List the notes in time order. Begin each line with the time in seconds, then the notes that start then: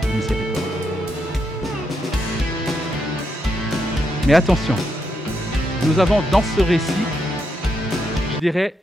0.02 A2 A4, kick, ride
0.28 A4, kick, ride
0.55 F#2, snare, ride
0.71 snare
0.82 ride
1.07 E2, ride
1.35 muted fingered electric bass stroke, kick, ride
1.62 C#2, snare
1.87 muted fingered electric bass stroke, snare
2.03 snare
2.13 A1 A2 A3, kick, crash
2.39 E2 E3 E4, kick, crash
2.66 snare, crash
2.82 snare
2.92 D2 D3 D4, crash
3.19 muted overdriven electric guitar stroke, muted fingered electric bass stroke, crash
3.44 A1 A2 A3, kick, crash
3.71 snare, crash
3.96 D2 D3 D4, kick, crash
4.22 A1 A2, kick, crash
4.48 A1 A2 A3, kick, crash
4.76 snare, crash
5.02 crash
5.26 A1 A2, crash
5.52 C2 C3 C4, kick, crash
5.78 A1 A2, crash
5.82 snare
6.05 D2 D3 D4, kick, crash
6.33 A1 A2 A3, kick, crash
6.60 E2 E3 E4, kick, crash
6.87 snare, crash
7.01 snare
7.11 D2 D3 D4, crash
7.38 muted overdriven electric guitar stroke, muted fingered electric bass stroke, crash
7.64 A1 A2 A3, kick, crash
7.90 snare, crash
8.15 D2 D3 D4, kick, crash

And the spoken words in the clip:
miséricorde. Mais attention, nous avons dans ce récit, je dirais,